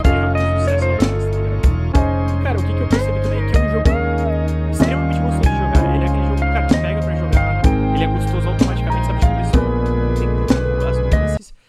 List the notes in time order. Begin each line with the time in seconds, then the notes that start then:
Already playing: D#4
0.03 F1 A3 C#4 D#4 F4 A4 C#5 F5, kick, closed hi-hat
0.08 D#5
0.35 D#5, snare, closed hi-hat
0.67 C#5, closed hi-hat
0.82 C5
0.99 G1 A4, snare, closed hi-hat
1.33 closed hi-hat
1.63 E1, kick, closed hi-hat
1.93 F1 G#3 C#4 D#4 G#4 C5 D#5, kick, closed hi-hat
2.28 closed hi-hat
2.58 closed hi-hat
2.90 G1 C5, snare, closed hi-hat
3.24 snare, closed hi-hat
3.42 A#4
3.54 D2 D#5, kick, closed hi-hat
3.83 D#2 D#3 G#3 A#3 C#4 D#4 G#4 A#4 D#5 F5, kick, closed hi-hat
3.93 A#4
4.18 closed hi-hat
4.32 D#5
4.48 closed hi-hat
4.79 D#2 D#3 F3 G3 C#4 D#4 F4 C#5 D#5 F5, snare, closed hi-hat
5.13 closed hi-hat
5.43 C2 G#5, kick, closed hi-hat
5.73 C#2 C#3 F3 C#4 D#4 E4 C5, kick, closed hi-hat
5.77 D#5
5.81 F4
6.07 closed hi-hat
6.37 closed hi-hat
6.42 F5
6.69 D#2, snare, closed hi-hat
6.74 D#5
7.02 closed hi-hat
7.33 G1, kick, closed hi-hat
7.37 F5
7.62 G#1 G#2 G#3 C4 G#4 A#4 G5, kick, closed hi-hat
7.67 G5
7.96 closed hi-hat
8.27 closed hi-hat
8.59 A#1 G4 D#5, snare, closed hi-hat
8.76 A#4 G5
8.90 C5 D#5 G#5 A#5, closed hi-hat
9.07 A#4 G5
9.22 A1 G#4 F5 A#5, kick, closed hi-hat
9.37 G4 D#5
9.52 A#1 A#2 D3 G#3 A#3 B3 G#4 B4, kick, closed hi-hat
9.57 B4
9.86 closed hi-hat
10.16 closed hi-hat
10.48 B1 B4, snare, closed hi-hat
10.80 closed hi-hat
11.12 D2 D#5, kick, closed hi-hat